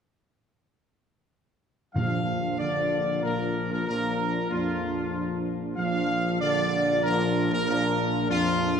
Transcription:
1.94 tuba A#1, timpani A#2, french horn section F3 D4, trombone section F3, trumpet section F5
2.58 trombone section D3, french horn section F3 D4, trumpet section D5
3.22 trombone section A#2, french horn section F3 D4, trumpet section A#4
3.71 trombone section A#2, trumpet section A#4
3.86 trombone section A#2, french horn section F3 D4, trumpet section A#4
4.50 trombone section F2, french horn section F3 D4, trumpet section F4
5.77 tuba A#1, trombone section F3, french horn section F3 D4, trumpet section F5
6.40 trombone section D3, french horn section F3 D4, trumpet section D5
7.03 trombone section A#2, french horn section F3 D4, trumpet section A#4
7.50 trombone section A#2, trumpet section A#4
7.66 trombone section A#2, french horn section F3 D4, trumpet section A#4
8.29 trombone section F2, french horn section F3 D4, trumpet section F4

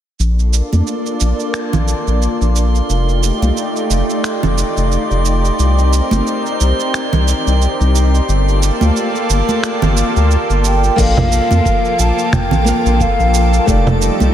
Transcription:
0.19 analog synth bass A#1, analog synth pad A#3 D4 F4 A4 D5, synth texture C6, cabasa
0.39 cabasa
0.53 cabasa
0.73 analog synth bass F2, high conga, cabasa
0.87 cabasa
1.06 cabasa
1.20 analog synth bass A#1, cabasa
1.40 cabasa
1.54 finger snap, cabasa
1.73 analog synth bass A#1, low conga, cabasa
1.88 cabasa
2.07 analog synth bass A#1, cabasa
2.22 cabasa
2.41 analog synth bass A#1, cabasa
2.56 cabasa
2.75 cabasa
2.89 analog synth bass F1, analog synth pad A3 D#4 G4 D5, cabasa
3.09 cabasa
3.23 cabasa
3.42 analog synth bass C2, high conga, cabasa
3.57 cabasa
3.76 cabasa
3.90 analog synth bass F1, cabasa
4.10 cabasa
4.24 finger snap, cabasa
4.43 analog synth bass F1, low conga, cabasa
4.58 cabasa
4.77 analog synth bass F1, cabasa
4.92 cabasa
5.11 analog synth bass F1, cabasa
5.25 cabasa
5.45 cabasa
5.59 analog synth bass C2, analog synth pad C4 A#4, cabasa
5.78 cabasa
5.93 cabasa
6.11 analog synth bass G1, high conga, cabasa
6.27 cabasa
6.46 cabasa
6.61 analog synth bass C2, cabasa
6.80 cabasa
6.94 finger snap, cabasa
7.13 analog synth bass C2, low conga, cabasa
7.28 cabasa
7.47 analog synth bass C2, cabasa
7.62 cabasa
7.81 analog synth bass C2, cabasa
7.95 cabasa
8.15 cabasa
8.29 analog synth bass G1, analog synth pad A#3 F4 A4 D5, cabasa
8.48 cabasa
8.63 cabasa
8.81 analog synth bass D2, high conga, cabasa
8.96 cabasa
9.15 cabasa
9.30 analog synth bass G1, cabasa
9.49 high conga, cabasa
9.64 finger snap, cabasa
9.82 analog synth bass G1, low conga, cabasa
9.97 cabasa
10.16 analog synth bass D2, cabasa
10.31 cabasa
10.50 analog synth bass G1, cabasa
10.65 flute G5, cabasa
10.84 cabasa
10.96 analog synth bass A#1, analog synth pad F3 A#3 F4 A4, nylon-string guitar A#3 F4 A4 D5, flute F5, synth texture D6, kick, crash, cabasa
11.17 low conga, cabasa
11.32 cabasa
11.51 analog synth bass F2, high conga, cabasa
11.65 kick, cabasa
11.85 cabasa
11.99 analog synth bass A#1, flute A5, cabasa
12.19 cabasa
12.33 flute G5, finger snap, kick, low conga, cabasa
12.51 analog synth bass A#1, low conga, cabasa
12.64 nylon-string guitar A#3 F4 A4 F5, cabasa
12.86 analog synth bass A#1, cabasa
13.00 flute F5, kick, cabasa
13.19 analog synth bass A#1, cabasa
13.34 cabasa
13.53 cabasa
13.66 analog synth bass F1, analog synth pad G3 D#4, nylon-string guitar A3 D#4 G4 D5, flute D5, kick, cabasa
13.87 low conga, cabasa
14.02 cabasa
14.20 analog synth bass C2, high conga, cabasa

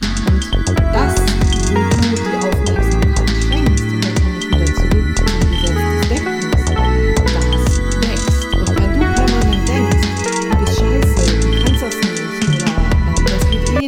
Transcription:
Already playing: acid bass F#1, ambient pad A3 B3 E4, synth texture B6
0.03 snare
0.17 closed hi-hat
0.27 kick
0.42 closed hi-hat, claves
0.52 acid bass F#1, ambient pad F#3 B3 G#4, claves
0.67 acid bass F#2, closed hi-hat
0.76 acid bass F#1, synth keys E4, kick
0.95 synth keys G#4
1.01 acid bass F#2, synth keys F#4
1.17 acid bass F#1, closed hi-hat
1.28 snare
1.41 kick, closed hi-hat
1.44 closed hi-hat
1.47 closed hi-hat
1.50 closed hi-hat
1.53 closed hi-hat, claves
1.56 closed hi-hat
1.60 closed hi-hat
1.63 acid bass F#2, closed hi-hat
1.67 closed hi-hat
1.76 synth keys A#4
1.91 kick, closed hi-hat
1.94 kick, closed hi-hat
1.99 kick, snare
2.16 closed hi-hat
2.26 synth keys G#4
2.41 closed hi-hat
2.52 acid bass C#2, kick
2.66 acid bass F#2, closed hi-hat, claves
2.76 acid bass A1, ambient pad A3 D4 G4, synth keys G4
2.91 closed hi-hat
3.02 acid bass A2, kick
3.16 acid bass A1, closed hi-hat
3.27 snare
3.41 closed hi-hat
3.52 claves
3.66 acid bass A2, kick
3.77 closed hi-hat
4.02 snare
4.16 kick, closed hi-hat
4.42 closed hi-hat, claves
4.52 acid bass D2, claves
4.67 closed hi-hat
4.77 acid bass E1, ambient pad E3 A3 F#4
4.91 kick
5.02 acid bass E2
5.17 acid bass E1, closed hi-hat
5.26 synth keys A4, snare
5.41 kick, closed hi-hat
5.53 claves
5.55 claves
5.58 claves
5.61 claves
5.64 acid bass E2, closed hi-hat, claves
5.76 synth keys G#4
6.03 kick, snare
6.17 closed hi-hat
6.26 synth keys F#4
6.42 closed hi-hat
6.53 acid bass B1, kick
6.67 acid bass E2, closed hi-hat, claves
6.72 synth keys A4, claves
6.78 acid bass B1, ambient pad A3 B3 E4, claves
6.85 claves
7.02 acid bass F#1
7.17 acid bass B1, kick, closed hi-hat
7.26 synth keys B4, snare
7.42 closed hi-hat
7.53 claves
7.67 acid bass F#1, kick, closed hi-hat
7.69 closed hi-hat
7.71 closed hi-hat
7.73 closed hi-hat
7.75 closed hi-hat
7.92 closed hi-hat
8.03 snare
8.17 closed hi-hat
8.19 closed hi-hat
8.22 closed hi-hat
8.25 kick, closed hi-hat
8.31 closed hi-hat
8.35 closed hi-hat
8.38 closed hi-hat
8.42 closed hi-hat, claves
8.52 acid bass F#1, ambient pad F#3 G#4 B4, claves
8.67 acid bass F#2, closed hi-hat
8.76 acid bass F#1, synth keys E4, kick
9.01 acid bass F#2, synth keys F#4
9.17 acid bass F#1, closed hi-hat
9.28 snare
9.41 kick, closed hi-hat
9.53 claves
9.67 acid bass F#2, closed hi-hat
9.76 synth keys G#4
9.91 kick, closed hi-hat
10.03 snare
10.17 closed hi-hat
10.19 closed hi-hat
10.24 synth keys A#4, closed hi-hat
10.28 closed hi-hat
10.32 closed hi-hat
10.36 closed hi-hat
10.42 closed hi-hat
10.51 acid bass C#2, synth keys A4, kick
10.66 acid bass F#2, closed hi-hat, claves
10.78 acid bass A1, ambient pad A3 D4 G4
11.02 acid bass A2, kick
11.16 acid bass A1, closed hi-hat
11.19 closed hi-hat
11.21 closed hi-hat
11.23 closed hi-hat
11.25 snare, closed hi-hat
11.42 closed hi-hat
11.53 claves
11.57 claves
11.61 claves
11.66 acid bass A2, kick, closed hi-hat, claves
11.69 claves
11.74 claves
11.92 closed hi-hat
12.03 snare
12.17 closed hi-hat
12.42 snare, closed hi-hat, claves
12.44 closed hi-hat
12.47 closed hi-hat, mid tom
12.50 closed hi-hat
12.53 closed hi-hat, claves
12.56 closed hi-hat
12.60 closed hi-hat
12.63 snare, closed hi-hat
12.77 acid bass E1, ambient pad E3 D4 F#4 A4, synth texture B5
12.92 kick
13.02 acid bass E2
13.17 acid bass E1, closed hi-hat
13.26 synth keys B4, snare
13.41 kick, closed hi-hat
13.52 claves
13.67 acid bass E2, closed hi-hat
13.76 synth keys D5

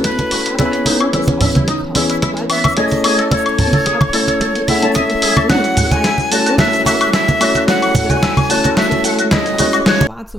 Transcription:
Already playing: grand piano A3 C#4 E4 F#4 B4
0.04 flute B4, clean electric guitar B4, kick, closed hi-hat
0.19 closed hi-hat, muted conga
0.31 clean electric guitar F#4, open hi-hat
0.46 clean electric guitar B5, closed hi-hat
0.58 grand piano B3 C#4 E4 G#4 C#5, flute B4, clean electric guitar E5, kick, closed hi-hat, muted conga
0.73 closed hi-hat
0.86 clean electric guitar D#4, open hi-hat, muted conga
1.00 clean electric guitar E4, closed hi-hat, high woodblock
1.12 grand piano E3 B3 C#4 G#4 C#5, clean electric guitar E4, kick, closed hi-hat
1.28 closed hi-hat, muted conga
1.41 clean electric guitar E5, open hi-hat, low conga
1.55 clean electric guitar E4, closed hi-hat, muted conga, high conga
1.68 clean electric guitar D#4, kick, closed hi-hat
1.94 grand piano E3 B3 C#4 G#4 C#5, clean electric guitar E4, open hi-hat, muted conga
2.10 clean electric guitar E4, closed hi-hat
2.22 clean electric guitar E4, kick, closed hi-hat, muted conga
2.37 closed hi-hat
2.50 clean electric guitar B3, flute E5, open hi-hat, high woodblock
2.64 clean electric guitar E5, closed hi-hat, muted conga, high woodblock
2.77 grand piano A3 C#4 E4 G#4 C#5, clean electric guitar G#4, flute D#5, kick, closed hi-hat
2.91 closed hi-hat, muted conga
3.04 clean electric guitar G#4, open hi-hat, high woodblock
3.18 clean electric guitar A4, closed hi-hat
3.31 grand piano A3 C#4 E4 C#5, clean electric guitar A4, flute C#5, kick, closed hi-hat, muted conga
3.46 closed hi-hat, high woodblock
3.58 clean electric guitar A5, open hi-hat, muted conga, low conga
3.73 clean electric guitar A4, closed hi-hat, high conga
3.86 clean electric guitar G#4, kick, closed hi-hat
4.01 closed hi-hat, muted conga, high conga, high woodblock
4.13 grand piano A3 C#4 E4 C#5, clean electric guitar A4, open hi-hat
4.28 clean electric guitar A4, closed hi-hat, muted conga
4.40 clean electric guitar A4, kick, closed hi-hat
4.55 closed hi-hat
4.68 grand piano A3 C#4 E4 G#4 F#5, clean electric guitar E4, flute E5, open hi-hat, muted conga
4.82 grand piano A3 C#4 E4 C#5, clean electric guitar A5, closed hi-hat
4.95 clean electric guitar D#5, flute E5, kick, closed hi-hat, muted conga
5.10 closed hi-hat
5.22 clean electric guitar G#4, open hi-hat
5.36 clean electric guitar A4, closed hi-hat, muted conga, high woodblock
5.49 grand piano A3 C#4 E4 F#4 C#5, clean electric guitar F#4, flute F#5, kick, snare, closed hi-hat, muted conga, shaker
5.64 closed hi-hat, shaker
5.77 clean electric guitar F#5, open hi-hat, low conga, shaker
5.91 clean electric guitar F#4, flute G#5, closed hi-hat, muted conga, high conga, shaker
6.04 clean electric guitar E4, kick, snare, closed hi-hat, shaker
6.18 muted conga, shaker
6.31 grand piano A3 C#4 E4 F#4 C#5, clean electric guitar F#4, flute A5, open hi-hat, shaker
6.46 clean electric guitar F#4, closed hi-hat, shaker
6.58 grand piano A3 C#4 E4 F#4 C#5, clean electric guitar F#4, flute E5, kick, snare, closed hi-hat, muted conga, shaker
6.73 closed hi-hat, shaker
6.86 flute E5, clean electric guitar F#5, open hi-hat, muted conga, high woodblock, shaker
7.01 clean electric guitar F#4, closed hi-hat, high woodblock, shaker
7.13 clean electric guitar E4, flute E5, kick, snare, closed hi-hat, shaker
7.28 closed hi-hat, muted conga, shaker
7.40 grand piano A3 C#4 E4 F#4 C#5, clean electric guitar F#4, open hi-hat, high woodblock, shaker
7.55 clean electric guitar F#4, closed hi-hat, muted conga, shaker
7.67 grand piano A3 C#4 E4 F#4 C#5, clean electric guitar F#4, flute F#5, kick, snare, closed hi-hat, shaker
7.82 closed hi-hat, high woodblock, shaker
7.95 clean electric guitar F#5, open hi-hat, muted conga, low conga, shaker
8.10 clean electric guitar F#4, flute G#5, closed hi-hat, high conga, shaker
8.22 clean electric guitar E4, kick, snare, closed hi-hat, muted conga, shaker
8.37 closed hi-hat, high conga, high woodblock, shaker
8.49 grand piano A3 C#4 E4 F#4 C#5, clean electric guitar F#4, flute A5, open hi-hat, shaker
8.64 clean electric guitar F#4, closed hi-hat, muted conga, shaker
8.77 grand piano A3 C#4 E4 F#4 C#5, clean electric guitar F#4, flute E5, kick, snare, closed hi-hat, shaker
8.91 closed hi-hat, muted conga, shaker
9.04 clean electric guitar F#5, open hi-hat, shaker
9.19 clean electric guitar F#4, closed hi-hat, shaker
9.31 clean electric guitar E4, flute D#5, kick, snare, closed hi-hat, muted conga, shaker
9.46 closed hi-hat, shaker
9.58 grand piano G#3 C#4 E4 F#4 C#5, clean electric guitar F#4, open hi-hat, muted conga, shaker
9.73 clean electric guitar F#4, closed hi-hat, high woodblock, shaker
9.86 grand piano G#3 C#4 E4 F#4, clean electric guitar F#4, flute C#5, kick, snare, closed hi-hat, shaker
10.01 closed hi-hat, muted conga, shaker

